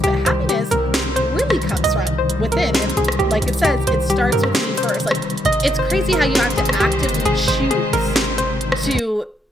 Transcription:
0.00 0.25 C2 loud
0.00 1.15 C3 medium
0.00 0.25 D#3 medium
0.00 0.48 G3 medium
0.00 0.25 G4 loud
0.00 0.26 C5 loud
0.00 closed hi-hat medium
0.26 0.48 C2 loud
0.26 1.38 D#3 medium
0.26 0.47 C5 medium
0.26 closed hi-hat medium
0.49 1.61 G3 loud
0.49 0.70 G4 medium
0.49 closed hi-hat medium
0.71 1.69 C2 loud
0.71 1.84 C4 medium
0.71 1.14 A#4 medium
0.71 closed hi-hat medium
0.94 2.07 C5 medium
0.94 snare loud
0.94 closed hi-hat medium
1.16 1.83 C3 medium
1.16 1.80 C5 medium
1.16 closed hi-hat medium
1.39 2.06 D#3 medium
1.39 closed hi-hat medium
1.50 cross-stick loud
1.62 2.28 G3 medium
1.62 closed hi-hat soft
1.62 open hi-hat medium
1.69 1.84 C2 loud
1.69 closed hi-hat medium
1.77 closed hi-hat medium
1.84 2.93 C2 loud
1.84 2.96 C3 loud
1.84 2.16 D#5 loud
1.84 closed hi-hat medium
2.07 3.18 D#3 medium
2.07 closed hi-hat medium
2.18 2.50 C5 medium
2.29 3.41 G3 medium
2.29 closed hi-hat medium
2.52 3.65 C4 medium
2.52 2.73 A#4 medium
2.52 closed hi-hat medium
2.74 3.87 C5 loud
2.74 snare loud
2.74 closed hi-hat medium
2.82 closed hi-hat medium
2.90 closed hi-hat medium
2.97 3.19 C2 loud
2.97 3.63 C3 medium
2.97 3.18 G#4 medium
2.97 closed hi-hat medium
3.05 cross-stick medium
3.05 closed hi-hat medium
3.12 closed hi-hat medium
3.19 3.41 C2 loud
3.19 3.86 D#3 medium
3.19 3.62 G4 medium
3.19 closed hi-hat soft
3.31 closed hi-hat medium
3.42 3.64 C2 loud
3.42 4.09 G3 medium
3.42 closed hi-hat medium
3.48 closed hi-hat medium
3.53 closed hi-hat medium
3.59 closed hi-hat soft
3.65 3.86 C2 loud
3.65 4.76 C3 medium
3.65 3.86 G4 loud
3.65 closed hi-hat medium
3.87 4.30 C2 loud
3.87 4.99 D#3 medium
3.87 4.08 C5 medium
3.87 closed hi-hat medium
4.10 5.21 G3 medium
4.10 4.31 G4 medium
4.10 closed hi-hat medium
4.32 4.54 G2 loud
4.32 5.45 C4 medium
4.32 4.75 A#4 medium
4.32 closed hi-hat medium
4.43 cross-stick medium
4.55 5.45 C5 loud
4.55 snare loud
4.55 closed hi-hat medium
4.77 5.44 C3 medium
4.77 5.41 C5 medium
4.77 closed hi-hat medium
4.83 closed hi-hat medium
4.89 closed hi-hat medium
4.94 closed hi-hat medium
5.00 5.45 D#3 medium
5.00 closed hi-hat medium
5.07 cross-stick loud
5.07 closed hi-hat medium
5.15 closed hi-hat medium
5.22 5.45 G3 medium
5.22 closed hi-hat soft
5.22 open hi-hat medium
5.30 closed hi-hat soft
5.38 closed hi-hat medium
5.45 6.54 G#1 loud
5.45 6.57 C3 loud
5.45 8.99 D#3 medium
5.45 8.99 G#3 medium
5.45 8.99 C4 medium
5.45 8.99 C5 medium
5.45 5.77 D#5 loud
5.45 closed hi-hat medium
5.53 closed hi-hat medium
5.60 closed hi-hat medium
5.67 6.79 D#3 medium
5.67 closed hi-hat medium
5.79 6.11 C5 medium
5.90 7.02 G#3 medium
5.90 closed hi-hat medium
6.12 7.26 C4 medium
6.12 6.34 A#4 medium
6.12 closed hi-hat medium
6.35 7.48 C5 loud
6.35 snare loud
6.35 closed hi-hat medium
6.43 closed hi-hat medium
6.50 closed hi-hat medium
6.57 6.79 G#1 loud
6.57 7.24 C3 medium
6.57 6.79 G#4 medium
6.57 closed hi-hat medium
6.65 cross-stick medium
6.65 closed hi-hat medium
6.73 closed hi-hat medium
6.80 7.02 C2 loud
6.80 7.47 D#3 medium
6.80 7.23 G4 loud
6.80 closed hi-hat soft
6.92 closed hi-hat medium
7.03 7.25 G1 loud
7.03 7.69 G#3 medium
7.03 closed hi-hat medium
7.09 closed hi-hat medium
7.14 closed hi-hat medium
7.20 closed hi-hat soft
7.25 7.47 G#1 loud
7.25 8.37 C3 loud
7.25 7.47 G#4 loud
7.25 closed hi-hat medium
7.48 7.70 G#1 loud
7.48 8.60 D#3 medium
7.48 7.69 C5 medium
7.48 closed hi-hat medium
7.71 8.82 G#3 medium
7.71 7.92 G#4 medium
7.71 closed hi-hat medium
7.93 8.91 G#1 loud
7.93 8.99 C4 medium
7.93 8.36 A#4 medium
7.93 closed hi-hat medium
8.16 8.99 C5 loud
8.16 snare loud
8.16 closed hi-hat medium
8.38 8.99 C3 medium
8.38 8.99 C5 medium
8.38 closed hi-hat medium
8.61 8.99 D#3 medium
8.61 closed hi-hat medium
8.72 cross-stick loud
8.83 8.99 G#3 medium
8.83 closed hi-hat soft
8.83 open hi-hat medium
8.91 8.99 G#1 loud
8.91 closed hi-hat medium

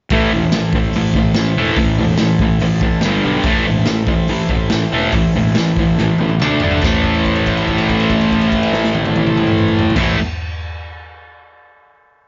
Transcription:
0.10 0.24 A1 medium
0.10 0.31 A2 medium
0.10 0.31 E3 medium
0.10 0.32 A3 medium
0.10 2.99 E4 medium
0.10 2.99 A4 medium
0.10 kick loud
0.10 open hi-hat medium
0.15 3.01 C5 medium
0.33 0.46 E1 medium
0.33 0.51 A2 medium
0.33 0.52 E3 medium
0.52 0.66 A1 medium
0.52 0.72 A2 medium
0.52 0.72 E3 medium
0.52 snare loud
0.52 open hi-hat medium
0.52 tambourine medium
0.73 0.87 A1 medium
0.73 0.93 A2 medium
0.73 0.93 E3 medium
0.73 kick medium
0.93 1.08 A1 medium
0.93 1.14 A2 medium
0.93 1.14 E3 medium
0.93 open hi-hat medium
1.14 1.28 A1 medium
1.14 1.35 A2 medium
1.14 1.35 E3 medium
1.14 kick medium
1.14 snare soft
1.34 1.49 A1 medium
1.34 1.55 A2 medium
1.34 1.55 E3 medium
1.34 snare loud
1.34 open hi-hat medium
1.34 tambourine medium
1.57 1.70 E1 medium
1.57 1.77 A2 medium
1.57 1.77 E3 medium
1.57 1.77 A3 loud
1.76 1.90 A1 medium
1.76 1.97 A2 medium
1.76 1.97 E3 medium
1.76 kick loud
1.76 open hi-hat medium
1.99 2.13 E1 medium
1.99 2.18 A2 medium
1.99 2.18 E3 medium
2.17 2.33 A1 medium
2.17 2.38 A2 medium
2.17 2.38 E3 medium
2.17 snare loud
2.17 open hi-hat medium
2.17 tambourine medium
2.39 2.53 A1 medium
2.39 2.60 A2 medium
2.39 2.60 E3 medium
2.39 kick medium
2.59 2.75 A1 medium
2.59 2.80 A2 medium
2.59 2.80 E3 medium
2.59 open hi-hat soft
2.80 3.05 A1 medium
2.80 3.01 A2 medium
2.80 3.01 E3 medium
2.80 3.01 A5 medium
2.80 kick medium
3.00 3.22 G2 medium
3.00 3.23 D3 medium
3.00 3.44 D4 medium
3.00 3.44 G4 medium
3.00 3.45 D5 medium
3.00 3.21 G5 medium
3.00 snare loud
3.00 open hi-hat medium
3.00 tambourine medium
3.05 3.17 G1 medium
3.05 3.24 G3 medium
3.23 3.38 B1 medium
3.23 3.44 G2 medium
3.23 3.44 D3 medium
3.23 3.44 G3 medium
3.23 3.43 F5 medium
3.41 3.57 A1 medium
3.41 6.34 E4 medium
3.41 6.36 A4 medium
3.41 6.36 C5 medium
3.41 kick loud
3.41 open hi-hat medium
3.46 3.65 A2 medium
3.46 3.65 E3 loud
3.46 3.66 A3 loud
3.66 3.80 E1 medium
3.66 3.85 A2 medium
3.66 3.85 E3 medium
3.85 4.01 A1 medium
3.85 4.06 A2 medium
3.85 4.06 E3 medium
3.85 snare loud
3.85 open hi-hat medium
3.85 tambourine medium
4.07 4.21 A1 medium
4.07 4.27 A2 medium
4.07 4.27 E3 medium
4.07 kick medium
4.27 4.43 A1 medium
4.27 4.48 A2 medium
4.27 4.48 E3 medium
4.27 open hi-hat medium
4.49 4.63 A1 medium
4.49 4.69 A2 medium
4.49 4.69 E3 medium
4.49 kick medium
4.70 4.85 A1 medium
4.70 4.90 A2 medium
4.70 4.90 E3 medium
4.70 snare loud
4.70 open hi-hat medium
4.70 tambourine medium
4.92 5.06 E1 medium
4.92 5.12 A2 medium
4.92 5.13 E3 medium
4.92 5.13 A3 medium
5.12 5.27 A1 loud
5.12 5.33 A2 medium
5.12 5.33 E3 medium
5.12 kick loud
5.12 open hi-hat medium
5.36 5.49 E1 medium
5.36 5.54 A2 medium
5.36 5.55 E3 medium
5.55 5.70 A1 medium
5.55 5.75 A2 medium
5.55 5.75 E3 medium
5.55 snare loud
5.55 open hi-hat medium
5.55 tambourine medium
5.77 5.90 A1 medium
5.77 5.97 A2 medium
5.77 5.97 E3 medium
5.77 kick medium
5.98 6.12 A1 medium
5.98 6.18 A2 medium
5.98 6.18 E3 medium
5.98 snare medium
6.18 6.41 A1 medium
6.18 6.39 A2 medium
6.18 6.40 E3 medium
6.18 high tom medium
6.29 high tom medium
6.39 6.54 D2 medium
6.39 6.61 D3 medium
6.39 6.61 A3 loud
6.39 6.82 D4 medium
6.39 6.62 D4 loud
6.39 6.80 A4 medium
6.39 6.83 D5 medium
6.39 mid tom medium
6.39 tambourine medium
6.60 6.76 G1 medium
6.60 6.82 D3 medium
6.60 6.83 A3 medium
6.60 6.83 D4 medium
6.60 floor tom loud
6.71 floor tom medium
6.80 9.88 A1 medium
6.80 9.96 A2 medium
6.80 9.87 E4 medium
6.80 9.87 A4 medium
6.80 9.87 C5 medium
6.80 kick loud
6.80 crash medium
6.80 tambourine medium
6.86 9.98 E3 loud
6.86 10.00 A3 loud
7.04 kick medium
7.04 crash soft
7.15 crash soft
7.25 kick medium
7.25 crash soft
7.35 crash soft
7.46 kick medium
7.46 crash medium
7.57 crash soft
7.67 kick medium
7.67 crash soft
7.78 crash soft
7.89 kick medium
7.89 crash soft
8.00 crash medium
8.10 kick medium
8.10 crash soft
8.21 crash medium
8.31 kick medium
8.31 crash soft
8.41 crash soft
8.52 kick medium
8.52 crash medium
8.63 crash medium
8.73 snare medium
8.84 snare medium
8.95 high tom medium
9.05 high tom medium
9.16 high tom loud
9.27 mid tom medium
9.37 mid tom medium
9.47 mid tom loud
9.58 mid tom loud
9.68 mid tom loud
9.79 floor tom loud
9.90 floor tom medium
9.95 10.15 A1 medium
9.95 10.16 A2 medium
9.95 10.17 E3 loud
9.95 10.14 E4 medium
9.95 10.14 A4 medium
9.95 10.14 C5 medium
9.95 kick loud
9.95 snare loud
9.95 crash loud
10.00 10.18 A3 loud

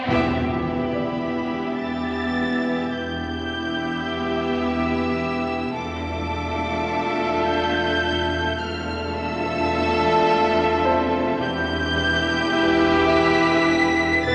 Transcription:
0.07 2.87 E1 medium
0.07 0.89 E2 medium
0.07 2.88 E2 medium
0.07 2.87 E3 medium
0.07 2.87 B3 medium
0.07 2.87 E4 medium
0.07 2.88 G4 medium
0.07 2.88 E5 medium
0.07 impact medium
0.65 1.74 B5 medium
0.93 2.59 D5 soft
1.78 2.92 A6 medium
2.91 5.71 E1 medium
2.91 5.71 E2 medium
2.91 5.72 E3 medium
2.91 5.71 B3 medium
2.91 5.72 B3 medium
2.91 5.71 E4 medium
2.91 5.71 G4 medium
2.91 5.71 E5 medium
2.91 4.62 G6 medium
4.63 5.75 E6 medium
5.72 8.54 E1 medium
5.72 8.54 E2 medium
5.72 8.53 A3 medium
5.72 8.39 D4 medium
5.72 8.39 F4 medium
5.72 8.53 F4 medium
5.72 8.54 A4 medium
5.72 8.54 E5 medium
5.72 7.41 D6 medium
7.45 8.56 G6 loud
8.56 11.37 E1 medium
8.56 11.37 E2 medium
8.56 11.37 A3 medium
8.56 11.36 D4 medium
8.56 11.36 F4 medium
8.56 11.37 A4 medium
8.56 11.37 E5 medium
8.56 9.15 F6 medium
9.15 11.13 E6 loud
10.85 12.50 C4 medium
10.85 12.51 C5 medium
11.39 14.20 E1 medium
11.39 14.20 E2 medium
11.39 14.19 E3 medium
11.39 14.19 E4 loud
11.39 14.20 E4 medium
11.39 14.20 G4 loud
11.39 14.20 B4 medium
11.39 14.20 E5 loud
11.39 13.06 G6 loud
13.11 14.24 B6 loud
14.23 14.35 E1 loud
14.23 14.35 E2 medium
14.23 14.35 E3 loud
14.23 14.35 B3 loud
14.23 14.35 E4 loud
14.23 14.35 G4 loud
14.23 14.35 E5 loud
14.23 14.35 A6 loud
14.27 14.35 B4 medium

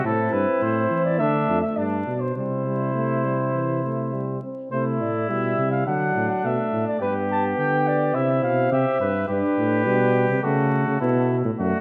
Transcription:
0.04 0.32 A2 medium
0.04 1.20 C4 medium
0.04 1.22 E4 medium
0.04 0.34 A4 medium
0.33 0.46 G2 medium
0.33 0.64 B4 medium
0.62 0.90 A2 medium
0.62 1.04 C5 medium
0.90 1.21 E3 medium
1.05 1.18 D5 medium
1.18 1.48 D3 medium
1.18 2.07 A3 medium
1.18 1.61 D4 medium
1.18 1.61 E5 medium
1.49 1.62 F2 medium
1.62 1.78 E5 medium
1.77 2.06 G2 medium
1.77 2.15 D4 medium
1.77 2.22 D5 medium
2.07 2.36 B2 medium
2.20 2.36 C5 medium
2.35 4.39 C3 medium
2.35 2.63 G3 medium
2.35 4.38 E4 medium
2.35 4.39 C5 medium
2.66 2.94 G3 medium
2.95 3.26 A3 medium
3.25 3.53 G3 medium
3.54 3.83 E3 soft
3.84 4.15 A3 medium
4.13 4.42 G3 soft
4.42 4.71 C4 soft
4.71 5.02 C3 medium
4.71 5.30 A3 medium
4.71 5.83 E4 medium
4.71 4.84 C5 medium
5.01 5.31 A2 medium
5.01 5.29 D5 medium
5.29 5.58 B2 medium
5.29 5.88 G3 medium
5.29 5.71 E5 medium
5.58 5.86 C3 medium
5.71 5.86 F5 medium
5.86 6.15 D3 medium
5.86 6.46 F#3 medium
5.86 6.98 D4 medium
5.86 6.29 F#5 medium
6.15 6.28 A2 medium
6.30 6.47 F#5 medium
6.44 6.57 B2 medium
6.44 7.01 A3 medium
6.44 6.87 E5 medium
6.72 6.85 A2 medium
6.88 7.01 D5 medium
7.00 7.57 G2 medium
7.00 8.16 B3 medium
7.00 8.16 G4 medium
7.00 7.14 B4 medium
7.31 7.44 A5 medium
7.58 8.13 D3 medium
7.58 7.89 G5 medium
7.87 8.16 D5 medium
8.14 8.43 C3 medium
8.14 9.12 C4 medium
8.14 8.70 E4 medium
8.14 8.43 E5 medium
8.43 8.71 B2 medium
8.43 8.72 F5 medium
8.71 8.85 C3 medium
8.71 8.99 G4 medium
8.71 9.28 E5 medium
9.00 9.28 G2 medium
9.00 9.28 B4 medium
9.28 9.42 G2 medium
9.28 9.85 D4 medium
9.28 10.45 G4 medium
9.28 10.41 B4 medium
9.57 9.88 A2 medium
9.86 10.29 B2 medium
9.86 10.42 G3 medium
10.29 10.43 C3 medium
10.43 10.86 C#3 medium
10.43 11.00 A3 medium
10.43 11.00 F#4 medium
10.43 11.29 A4 medium
10.87 11.01 C#3 medium
11.01 11.44 B2 medium
11.01 11.38 B3 medium
11.01 11.38 E4 medium
11.45 11.51 A2 medium
11.59 11.72 F#2 medium
11.59 11.81 A3 medium
11.59 11.81 F#4 medium
11.59 11.81 D5 medium

